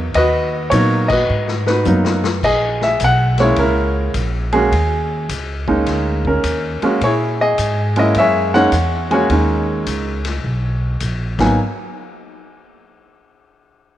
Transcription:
Already playing: E2 F#4
0.14 D#2 F#4 B4 D#5, kick, ride
0.70 A#2 F#3 A#3 B3 D#4 C#5, kick, hi-hat pedal, ride
1.08 F#4 B4 D#5, kick, crash
1.30 G#2
1.48 snare
1.67 D#4 F#4 B4, snare
1.85 F#2 F#3 A#3 B3 D#4, hi-hat pedal, high tom
2.05 snare
2.24 snare
2.43 A#1 G#4 D#5, kick, crash
2.81 E5, snare
3.00 B1, kick, hi-hat pedal, ride
3.04 F#5
3.38 G#3 A#3 C#4 E4 C#5, snare, ride
3.56 C#2 C#4 E4 A#4, kick, ride
4.14 A#1, kick, hi-hat pedal, ride
4.52 G#3 A#3 C#4 F#4 G#4, ride
4.72 D#2, kick, ride
5.29 C#2, kick, hi-hat pedal, ride
5.68 G#3 A#3 C#4 D#4, kick
5.86 D2, kick, snare, ride
6.25 C#4 A#4, kick
6.43 D#2, kick, hi-hat pedal, ride
6.82 G#3 A#3 C#4 F#4, muted upright bass stroke, ride
7.01 A#2 E4 G#4 C#5, kick, ride
7.41 G#4 D#5
7.58 G#2, kick, hi-hat pedal, ride
7.96 G#3 A#3 C#4 E4 D#5, ride
8.14 F#2 E5, kick, ride
8.19 G#4 C#5
8.54 G#3 A#3 C#4 D#4 C#5 F#5, snare
8.72 E2, kick, hi-hat pedal, ride
9.11 G#3 A#3 C#4 F#4 C#5 G#5, ride
9.29 D#2 G#3 A#3 C#4 D#4, kick, ride
9.86 C#2, kick, hi-hat pedal, ride
10.25 snare, ride
10.44 B1, kick
11.00 A#1, kick, hi-hat pedal, ride
11.38 G#1 F#3 A#3 B3 D#4 G#5, kick, snare, crash

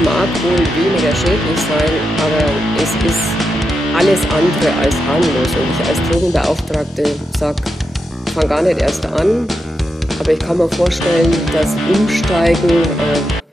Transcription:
Already playing: B2 F#3 B3
0.04 B1 B2 D#3 F#3 B3 F#4, kick, crash
0.19 B1
0.34 B1 B2 D#3 F#3 B3 F#4, snare, crash
0.49 E2 B2 D#3 F#3 B3 F#4
0.58 kick
0.65 B1 B2 D#3 F#3 B3 F#4, kick, crash
0.80 A1
0.95 B1 B2 D#3 F#3 B3 F#4, snare
1.10 G#1 B2 D#3 F#3 B3 F#4, floor tom
1.24 A1 A2 E3 A3 C#4 E4, kick, crash
1.41 A1
1.55 A1 A2 E3 A3 C#4 E4, snare, crash
1.69 A2 E3 A3 C#4 E4
1.80 kick
1.85 A1 A2 E3 A3 C#4 E4, kick, crash
2.02 A1
2.15 A1 A2 E3 A3 C#4 E4, snare, crash
2.31 A1 A2 E3 A3 C#4 E4
2.40 kick
2.46 A1 A2 E3 A3 C#4 E4, kick, crash
2.63 A1
2.76 A1 A2 E3 A3 C#4 E4, snare, crash
2.92 C#2 A2 E3 A3 C#4 E4
3.01 kick
3.07 A1 A2 E3 A3 C#4 E4, kick, crash
3.23 F#1
3.38 A1 A2 E3 A3 C#4 E4, snare, crash
3.53 C#2 A2 E3 A3 C#4 E4
3.62 kick
3.68 D2 D3 A3 D4 F#4, kick, crash
3.84 D2
3.99 D2 D3 A3 D4 F#4, snare, crash
4.14 D3 A3 D4 F#4
4.23 kick
4.30 D2 D3 A3 D4 F#4, kick, crash
4.45 D2
4.61 D2 D3 A3 D4 F#4, snare, crash
4.75 D2 D3 A3 D4 F#4
4.84 kick
4.90 E1 E2 B2 E3 G#3 B3 E4, kick, crash
5.06 E1
5.21 E1 E2 B2 E3 G#3 B3 E4, snare, crash
5.36 A1 E2 B2 E3 G#3 B3 E4
5.45 kick
5.52 E1 E2 B2 E3 G#3 B3 E4, kick, crash
5.66 C#2
5.82 E1 E2 B2 E3 G#3 B3 E4, snare
5.97 G#1 E2 B2 E3 G#3 B3 E4, floor tom
6.13 E1, kick, crash
6.28 E1
6.36 kick
6.43 E1, snare, open hi-hat
6.58 E1, kick
6.73 E1, kick, open hi-hat
7.03 E1, snare, open hi-hat
7.19 E1
7.34 E1, kick, open hi-hat
7.58 kick
7.65 E1, snare, open hi-hat
7.80 E1, kick
7.95 E1, kick, open hi-hat
8.11 B1
8.25 E1, snare, open hi-hat
8.41 D#2, kick
8.56 D#2, open hi-hat
8.72 D#2
8.80 kick
8.87 D#2, snare, open hi-hat
9.03 D#2, kick
9.18 D#2, kick, open hi-hat
9.49 D#2, snare, open hi-hat
9.64 D#2
9.79 D#2, kick, open hi-hat
10.02 kick
10.09 D#2, snare, open hi-hat
10.25 D#2, kick
10.41 D#2, kick, open hi-hat
10.55 A1
10.71 C#2, snare, open hi-hat
10.86 D2, kick
11.00 D2 D3 A3 D4, crash
11.16 D2 D3 A3
11.25 kick
11.31 D2 D3 A3, snare, open hi-hat
11.47 D2 D3 A3 D4, kick
11.62 D2 D3 A3, kick, open hi-hat
11.77 D3 A3 D4
11.93 D2 D3 A3, snare, open hi-hat
12.08 D2 D3 A3
12.23 D2 D3 A3 D4, kick, open hi-hat
12.38 D3 A3
12.46 kick
12.54 D2 D3 A3, snare, open hi-hat
12.68 D2 D3 A3 D4, kick
12.84 D2 D3 A3, kick, open hi-hat
12.99 A1 D3 A3 D4
13.14 D2 D3 A3, snare, open hi-hat
13.29 A1 A2 E3 A3, kick

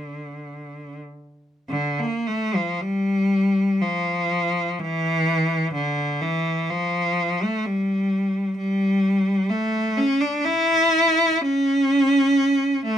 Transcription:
Already playing: D3
1.69 D3
1.99 A#3
2.27 A3
2.55 F3
2.81 G3
3.81 F3
4.79 E3
5.74 D3
6.21 E3
6.70 F3
7.42 A3
7.66 G3
8.57 G3
9.50 A3
9.97 C#4
10.21 D4
10.44 E4
11.42 C#4
12.85 A3

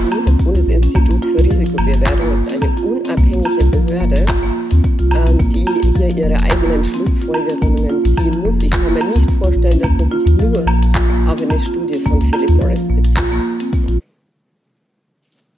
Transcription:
0.00 A#3
0.12 low woodblock
0.26 C#2 C4, closed hi-hat, shaker
0.39 kick, shaker
0.54 C#2 F4, closed hi-hat, shaker
0.67 A#1
0.83 C#4, closed hi-hat, shaker
0.95 C2 A#3, kick, low woodblock, shaker
1.09 A#1, closed hi-hat, shaker
1.22 F4
1.38 C2, closed hi-hat, shaker
1.50 F3, kick, shaker
1.66 closed hi-hat, shaker
1.78 G1 A#3, low woodblock
1.94 closed hi-hat, shaker
2.06 F4, kick, clap, shaker
2.21 A#3, shaker
2.49 C4, closed hi-hat, shaker
2.62 kick, low woodblock, shaker
2.77 F4, closed hi-hat, shaker
3.05 C4, closed hi-hat, shaker
3.17 C2 A#3, kick, shaker
3.32 A#1, closed hi-hat, shaker
3.45 F4, low woodblock
3.60 C2, closed hi-hat, shaker
3.73 F3, kick, shaker
3.88 closed hi-hat, shaker
4.00 G1 A#3
4.16 closed hi-hat, shaker
4.28 F4, kick, clap, low woodblock, shaker
4.43 A#3, shaker
4.71 D#2 C4, closed hi-hat, shaker
4.84 kick, shaker
4.99 C2 F4, closed hi-hat, shaker
5.11 A#1, low woodblock
5.27 C2 C4, closed hi-hat, shaker
5.39 A#1 A#3, kick, shaker
5.54 G#1, closed hi-hat, shaker
5.67 F4, low woodblock
5.83 A#1, closed hi-hat, shaker
5.95 F3, kick, shaker
6.11 closed hi-hat, shaker
6.23 F1 A#3
6.38 closed hi-hat, shaker
6.51 F4, kick, clap, low woodblock, shaker
6.66 A#3, shaker
6.94 C4, closed hi-hat, shaker
7.06 kick, shaker
7.21 F4, closed hi-hat, shaker
7.34 low woodblock
7.49 C#4, closed hi-hat, shaker
7.62 A#1 A#3, kick, shaker
7.77 G#1, closed hi-hat, shaker
7.90 F4
8.05 A#1, closed hi-hat, shaker
8.17 F3, kick, low woodblock, shaker
8.33 closed hi-hat, shaker
8.45 F1 A#3
8.60 closed hi-hat, shaker
8.73 F4, kick, clap, shaker
8.89 A#3, shaker
9.01 low woodblock
9.15 C#2 C4, closed hi-hat, shaker
9.28 kick, shaker
9.43 C#2 F4, closed hi-hat, shaker
9.56 A#1
9.71 C#4, closed hi-hat, shaker
9.83 D#2 A#3, kick, low woodblock, shaker
9.98 C#2, closed hi-hat, shaker
10.11 F4
10.26 D#2, closed hi-hat, shaker
10.39 F3, kick, shaker
10.55 closed hi-hat, shaker
10.66 A#1 A#3, low woodblock
10.83 closed hi-hat, shaker
10.95 F4, kick, clap, shaker
11.10 A#3, shaker
11.38 C4, closed hi-hat, shaker
11.50 kick, low woodblock, shaker
11.66 F4, closed hi-hat, shaker
11.93 C#4, closed hi-hat, shaker
12.06 D#2 A#3, kick, shaker
12.21 C#2, closed hi-hat, shaker
12.33 F4, low woodblock
12.48 D#2, closed hi-hat, shaker
12.61 F3, kick, shaker
12.76 closed hi-hat, shaker
12.89 A#1 A#3
13.04 closed hi-hat, shaker
13.17 F4, kick, clap, low woodblock, shaker
13.32 A#3, shaker
13.60 C4, closed hi-hat, shaker
13.73 kick, shaker
13.88 A#1 F4, closed hi-hat, shaker

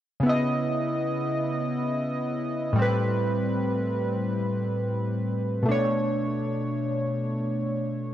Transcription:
0.20 C#3 B3
0.26 E4 D#5
2.73 A2 G3
2.79 C4 B4
5.62 B2 A3
5.68 D4 C#5

